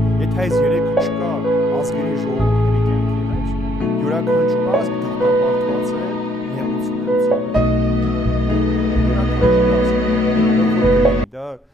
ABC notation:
X:1
M:4/4
L:1/16
Q:1/4=64
K:Bmix
V:1 name="Grand piano"
z2 B2 c2 B4 G4 z2 | z2 B2 c2 B8 B c | d8 B6 B c |]
V:2 name="Tine electric piano"
[A,CEG]4 [A,CEG]4 [A,CEG]4 [A,CEG]4 | [A,B,DF]4 [A,B,DEF]4 [A,B,DF]4 [A,B,DF]4 | [A,B,DF]4 [A,B,DG]4 [A,B,DF]4 [A,B,DF]4 |]
V:3 name="Tine electric piano" clef=bass
[A,,E,]4 z12 | [B,,F,]6 z8 z2 | z16 |]
V:4 name="String section"
[A,CG]16 | [B,D]16 | [A,B,d]16 |]
V:5 name="Steel-string acoustic guitar"
z16 | z16 | B,,2 A,2 D4 F,4 A,4 |]
V:6 name="Cello section" clef=bass
z16 | z16 | [B,,B,]16 |]
V:7 name="Fingered electric bass" clef=bass
A,,,8- A,,,2 A,,,4 F,,,2 | z16 | B,,,3 B,,,3 B,,,2 B,,,6 F,,,2 |]